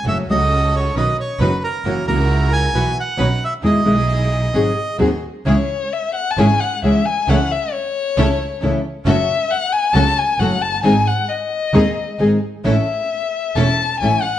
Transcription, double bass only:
\new Staff \with { instrumentName = "Double bass" } { \clef bass \time 4/4 \key gis \phrygian \tempo 4 = 134 fis,,8 cis,4. b,,8 r8 fis,,8 r8 | fis,,8 cis,4. b,,8 r8 b,,8 r8 | e,8 b,,4. gis,,8 r8 dis,8 r8 | \key cis \minor cis,8 r4. gis,,8 r8 cis,8 r8 |
cis,8 r4. cis,8 r8 cis,8 r8 | fis,,8 r4. cis,8 r8 fis,,8 fis,,8 | gis,,8 r4. dis,8 r8 gis,,8 r8 | a,,8 r4. e,,8 r8 a,,8 r8 | }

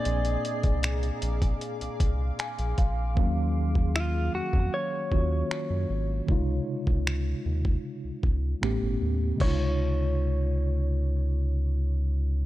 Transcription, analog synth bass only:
\new Staff \with { instrumentName = "Analog synth bass" } { \clef bass \time 4/4 \key des \major \tempo 4 = 77 bes,,8 r16 c,8. bes,,8 r16 c,16 c,8 r16 bes,,16 bes,,8 | ees,4. f,16 f,16 r8 ees,8 r16 ges,16 aes,,8 | des,8 r16 des,8. ees,8 r16 des,16 des,8 a,,16 g,,16 ees,8 | des,1 | }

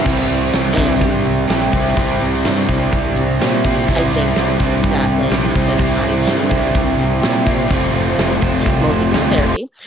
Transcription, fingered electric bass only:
\new Staff \with { instrumentName = "Fingered electric bass" } { \clef bass \time 4/4 \key c \major \tempo 4 = 125 c,8 c,8 c,8 c,8 g,8 c,8 bes,,8 c,8 | c,8 c,8 g,8 c,8 c,8 c,8 bes,4 | c,8 c,8 c,8 c,8 g,8 c,8 bes,,8 c,8 | c,8 c,8 g,8 c,8 c,8 c,8 bes,4 |
f,,8 f,,8 f,,8 f,,8 c,8 f,,8 d,8 f,,8 | }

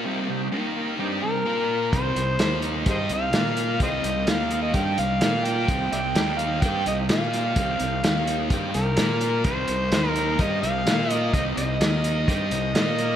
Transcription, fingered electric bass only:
\new Staff \with { instrumentName = "Fingered electric bass" } { \clef bass \time 4/4 \key c \minor \tempo 4 = 128 r1 | c,8 c,8 ees,4 g,8 c,8 bes,4 | c,8 c,8 ees,4 g,8 c,8 bes,4 | c,8 c,8 ees,4 g,8 c,8 bes,4 |
c,8 c,8 ees,4 g,8 c,8 bes,4 | c,8 c,8 ees,4 g,8 c,8 bes,4 | c,8 c,8 ees,4 g,8 c,8 bes,4 | }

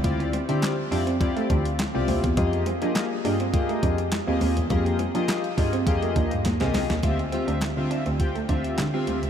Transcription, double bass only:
\new Staff \with { instrumentName = "Double bass" } { \clef bass \time 4/4 \key f \lydian \tempo 4 = 103 d,8 r16 d8 r16 f,8. r16 d,8 r16 c,16 ees,16 e,16 | f,8 r16 f8 r16 g,8. r16 f,8 r16 ees,16 ees,16 e,16 | f,8 r16 f8 r16 g,8 f,16 r16 ees,16 g,16 ees,16 c,16 r16 ees,16 | d,8 r16 d,16 d16 d16 r16 d,16 r8 d,8 d16 r16 d,16 cis,16 | }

